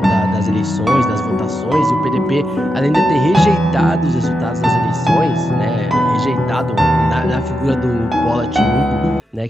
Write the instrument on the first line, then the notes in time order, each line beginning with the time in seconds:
grand piano
0.03 F#2 A5
0.48 D#3
0.87 B3 C#6
1.31 F#3
1.72 D#3 B5
2.15 F#3
2.57 B3
2.94 F#3 A5
3.35 E2 G#5
3.79 E3
4.23 B3
4.64 B2 A5
5.07 E3 G#5
5.50 B2
5.91 B3 B5
6.38 B2
6.78 D#2 A5
7.24 F#3
7.69 B3
8.12 D#3 G#5
8.56 C#2 F#5
9.04 E3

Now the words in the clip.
Da, das eleições, das votações. E o PDP, além de ter rejeitado os resultados das eleições, né? Rejeitado na, na figura do Bola Tinubu, né?